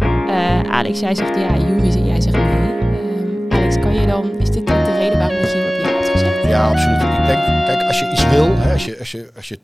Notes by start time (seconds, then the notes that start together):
0.01 A#1 G#3 A#3 C#4 F4 A#4
0.49 A#1
1.18 G#3 A#3 C#4 F4 A#4
1.49 C#2
1.78 A#1
2.34 G#3 A#3 C#4 F4 A#4
2.52 A#1
2.82 A#1
3.51 A#1 G#3 A#3 C#4 F4 A#4
3.81 F1
3.97 G#1
4.40 G#1
4.67 D#2 F#3 C#4 D#4 F4 A#4
4.72 D#5
5.14 D#2
5.30 C#5
5.84 F#3 C#4 D#4 F4 A#4 C#5
6.14 F#2
6.44 D#2 D#5
6.74 F#5
7.01 F#3 C#4 D#4 F4 A#4 F5
7.18 D#2
7.48 D#2
8.18 D#2 F#3 C#4 D#4 F4 A#4
8.48 A#1
8.64 C#2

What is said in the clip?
Uh, Alex, jij zegt ja, Jury, jij zegt nee. Um, Alex, kan je dan, is dit ook de reden waarom dat je hier op ja hebt gezegd? Ja, absoluut. Ik denk, kijk, als je iets wil, hè, als, je, als, je, als je het